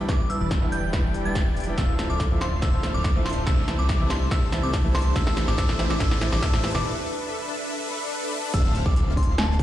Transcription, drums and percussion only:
0.09 kick loud
0.09 snare medium
0.09 closed hi-hat medium
0.30 closed hi-hat medium
0.51 kick medium
0.51 snare medium
0.51 closed hi-hat medium
0.72 closed hi-hat medium
0.93 kick loud
0.93 snare medium
0.93 closed hi-hat medium
1.14 closed hi-hat medium
1.35 kick loud
1.35 snare medium
1.35 closed hi-hat medium
1.57 closed hi-hat soft
1.60 closed hi-hat medium
1.64 closed hi-hat medium
1.78 kick loud
1.78 snare medium
1.78 closed hi-hat medium
1.99 snare medium
1.99 closed hi-hat medium
2.20 kick medium
2.20 snare medium
2.20 closed hi-hat medium
2.41 snare medium
2.41 closed hi-hat medium
2.62 kick medium
2.62 snare medium
2.62 closed hi-hat medium
2.83 snare medium
2.83 closed hi-hat medium
3.04 kick loud
3.04 snare medium
3.04 closed hi-hat medium
3.26 snare medium
3.26 closed hi-hat soft
3.29 closed hi-hat medium
3.33 closed hi-hat medium
3.47 kick loud
3.47 snare medium
3.47 closed hi-hat medium
3.68 snare medium
3.68 closed hi-hat medium
3.89 kick loud
3.89 snare medium
3.89 closed hi-hat medium
4.10 snare medium
4.10 closed hi-hat medium
4.31 kick loud
4.31 snare medium
4.31 closed hi-hat medium
4.52 snare medium
4.52 closed hi-hat medium
4.73 kick loud
4.73 snare medium
4.73 closed hi-hat medium
4.95 snare medium
4.95 closed hi-hat soft
4.98 closed hi-hat medium
5.02 closed hi-hat medium
5.16 kick loud
5.16 snare medium
5.16 closed hi-hat medium
5.27 snare medium
5.37 snare medium
5.37 closed hi-hat medium
5.48 snare medium
5.58 kick medium
5.58 snare medium
5.58 closed hi-hat medium
5.69 snare medium
5.79 snare loud
5.79 closed hi-hat medium
5.90 snare medium
6.00 kick loud
6.00 snare loud
6.00 closed hi-hat medium
6.11 snare medium
6.21 snare medium
6.21 closed hi-hat medium
6.32 snare medium
6.42 kick loud
6.42 snare loud
6.42 closed hi-hat medium
6.54 snare medium
6.64 snare loud
6.64 closed hi-hat soft
6.67 closed hi-hat medium
6.71 snare medium
6.71 closed hi-hat medium
8.54 kick loud
8.54 closed hi-hat medium
8.54 crash loud
8.75 closed hi-hat medium
8.86 kick loud
8.96 closed hi-hat medium
9.17 kick medium
9.17 closed hi-hat medium
9.23 closed hi-hat medium
9.38 snare loud
9.38 closed hi-hat medium
9.59 kick loud
9.59 closed hi-hat medium

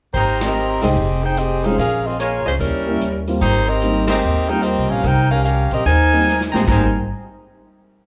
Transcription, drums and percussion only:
0.14 kick soft
0.14 open hi-hat soft
0.41 snare medium
0.41 ride medium
0.81 snare soft
0.81 open hi-hat soft
0.96 kick soft
0.96 open hi-hat soft
1.37 closed hi-hat soft
1.64 open hi-hat soft
1.78 kick soft
1.78 open hi-hat soft
2.20 closed hi-hat medium
2.46 open hi-hat soft
2.60 kick soft
2.60 open hi-hat soft
3.01 closed hi-hat soft
3.27 open hi-hat soft
3.41 kick soft
3.41 open hi-hat soft
3.82 closed hi-hat medium
4.08 snare medium
4.08 ride medium
4.63 closed hi-hat medium
5.04 kick soft
5.04 open hi-hat soft
5.45 closed hi-hat medium
5.71 open hi-hat soft
5.86 kick soft
5.86 open hi-hat soft
6.28 snare soft
6.41 snare medium
6.54 snare medium
6.68 kick medium
6.68 snare medium
6.68 crash medium

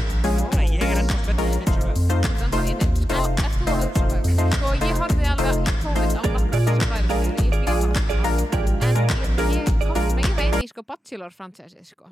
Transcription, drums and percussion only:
0.10 closed hi-hat medium
0.10 shaker medium
0.24 open hi-hat medium
0.24 shaker medium
0.38 closed hi-hat medium
0.38 shaker medium
0.53 kick loud
0.53 clap medium
0.53 closed hi-hat medium
0.53 shaker medium
0.67 closed hi-hat medium
0.67 shaker medium
0.81 open hi-hat medium
0.81 shaker medium
0.95 closed hi-hat medium
0.95 shaker medium
1.10 kick loud
1.10 clap medium
1.10 clap loud
1.10 closed hi-hat medium
1.10 shaker medium
1.24 closed hi-hat soft
1.24 shaker soft
1.38 open hi-hat medium
1.38 shaker medium
1.53 closed hi-hat medium
1.53 shaker medium
1.67 kick loud
1.67 closed hi-hat medium
1.67 shaker medium
1.81 closed hi-hat medium
1.81 shaker medium
1.96 open hi-hat medium
1.96 shaker medium
2.10 closed hi-hat medium
2.10 shaker medium
2.24 kick loud
2.24 clap loud
2.24 clap medium
2.24 closed hi-hat medium
2.24 shaker medium
2.38 closed hi-hat medium
2.38 shaker medium
2.52 open hi-hat medium
2.52 shaker medium
2.67 closed hi-hat medium
2.67 shaker medium
2.81 kick loud
2.81 clap medium
2.81 closed hi-hat medium
2.81 shaker medium
2.96 closed hi-hat medium
2.96 shaker medium
3.10 open hi-hat medium
3.10 shaker medium
3.24 closed hi-hat medium
3.24 shaker medium
3.38 kick loud
3.38 clap medium
3.38 clap loud
3.38 closed hi-hat medium
3.38 shaker medium
3.53 closed hi-hat soft
3.53 shaker soft
3.67 open hi-hat medium
3.67 shaker medium
3.81 closed hi-hat medium
3.81 shaker medium
3.95 kick loud
3.95 closed hi-hat medium
3.95 shaker medium
4.10 closed hi-hat medium
4.10 shaker medium
4.24 open hi-hat medium
4.24 shaker medium
4.38 closed hi-hat medium
4.38 shaker medium
4.52 kick loud
4.52 clap medium
4.52 clap loud
4.52 closed hi-hat medium
4.52 shaker medium
4.67 closed hi-hat medium
4.67 shaker medium
4.81 open hi-hat medium
4.81 shaker medium
4.96 closed hi-hat medium
4.96 shaker medium
5.10 kick loud
5.10 clap medium
5.10 closed hi-hat medium
5.10 shaker medium
5.24 closed hi-hat medium
5.24 shaker medium
5.38 open hi-hat medium
5.38 shaker medium
5.53 closed hi-hat medium
5.53 shaker medium
5.67 kick loud
5.67 clap medium
5.67 clap loud
5.67 closed hi-hat medium
5.67 shaker medium
5.81 closed hi-hat soft
5.81 shaker soft
5.96 open hi-hat medium
5.96 shaker medium
6.10 closed hi-hat medium
6.10 shaker medium
6.24 kick loud
6.24 closed hi-hat medium
6.24 shaker medium
6.38 closed hi-hat medium
6.38 shaker medium
6.53 open hi-hat medium
6.53 shaker medium
6.67 closed hi-hat medium
6.67 shaker medium
6.81 kick loud
6.81 clap medium
6.81 clap loud
6.81 closed hi-hat medium
6.81 shaker medium
6.96 closed hi-hat medium
6.96 shaker medium
7.10 open hi-hat medium
7.10 shaker medium
7.24 closed hi-hat medium
7.24 shaker medium
7.38 kick loud
7.38 clap medium
7.38 closed hi-hat medium
7.38 shaker medium
7.53 closed hi-hat medium
7.53 shaker medium
7.67 open hi-hat medium
7.67 shaker medium
7.81 closed hi-hat medium
7.81 shaker medium
7.95 kick loud
7.95 clap medium
7.95 clap loud
7.95 closed hi-hat medium
7.95 shaker medium
8.10 closed hi-hat soft
8.10 shaker soft
8.24 open hi-hat medium
8.24 shaker medium
8.39 closed hi-hat medium
8.39 shaker medium
8.53 kick loud
8.53 closed hi-hat medium
8.53 shaker medium
8.67 closed hi-hat medium
8.67 shaker medium
8.81 open hi-hat medium
8.81 shaker medium
8.96 closed hi-hat medium
8.96 shaker medium
9.10 kick loud
9.10 clap medium
9.10 clap loud
9.10 closed hi-hat medium
9.10 shaker medium
9.24 closed hi-hat medium
9.24 shaker medium
9.38 open hi-hat medium
9.38 shaker medium
9.53 closed hi-hat medium
9.53 shaker medium
9.67 kick loud
9.67 clap medium
9.67 closed hi-hat medium
9.67 shaker medium
9.81 closed hi-hat medium
9.81 shaker medium
9.95 open hi-hat medium
9.95 shaker medium
10.10 closed hi-hat medium
10.10 shaker medium
10.24 kick loud
10.24 clap medium
10.24 clap loud
10.24 closed hi-hat medium
10.24 shaker medium
10.38 closed hi-hat soft
10.38 shaker soft
10.53 open hi-hat medium
10.53 shaker medium

